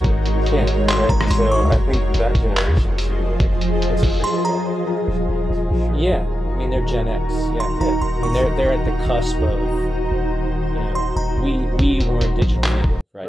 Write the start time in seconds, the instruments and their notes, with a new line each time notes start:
Already playing: ambient pad G#3 D#4 F#4 A#4 C#5
0.04 808-style bass G#1, kick, closed hi-hat
0.26 closed hi-hat
0.46 closed hi-hat
0.67 closed hi-hat
0.88 synth bell C6, clap, closed hi-hat
1.09 808-style bass G#1, synth bell A#5, kick
1.21 cross-stick
1.30 808-style bass G#1, synth bell C6, closed hi-hat
1.52 synth bell C#6
1.62 808-style bass D#2
1.72 808-style bass F1, ambient pad F3 F4 G#4 C5 D#5, kick, closed hi-hat
1.93 808-style bass F1, closed hi-hat
2.14 808-style bass F1, closed hi-hat
2.35 808-style bass F1, kick, closed hi-hat
2.56 clap, closed hi-hat
2.67 808-style bass F2
2.77 808-style bass F1, kick
2.98 closed hi-hat
3.40 808-style bass F1, kick, closed hi-hat
3.61 closed hi-hat
3.82 closed hi-hat
4.03 808-style bass F1, kick, open hi-hat
4.24 synth bell C6
4.45 synth bell A#5
5.08 808-style bass D#1, ambient pad D#3 D#4 F#4 A#4 A#5
5.29 808-style bass D#1
5.50 808-style bass D#1
5.71 808-style bass A#1
6.13 808-style bass D#1
6.44 808-style bass F#1
6.76 808-style bass D#1
7.60 synth bell C6
7.81 808-style bass D#1, synth bell A#5
8.01 808-style bass D#1, synth bell C6
8.23 synth bell C#6
8.33 808-style bass A#1
8.43 808-style bass D#1, ambient pad C5
8.64 808-style bass D#1
8.86 808-style bass D#1
9.06 808-style bass D#1
9.38 808-style bass D#2
9.48 808-style bass D#1
10.11 808-style bass D#1
10.95 synth bell C6
11.16 808-style bass D#1, synth bell A#5
11.37 808-style bass D#1
11.79 808-style bass D#1, ambient pad D#3 D#4 F#4 A#4 A#5, kick, closed hi-hat
12.00 808-style bass D#1, closed hi-hat
12.21 808-style bass D#1, closed hi-hat
12.42 808-style bass A#1, kick, closed hi-hat
12.63 clap, closed hi-hat
12.84 808-style bass D#1, kick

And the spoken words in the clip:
50s. Yeah. Right. And so I think that generation too, like, puts a premium on like in person meetings for sure. Yeah, I mean they're Gen X. Yeah, Yeah. I mean they're they're at the cusp of, you know, we we weren't digital native, right?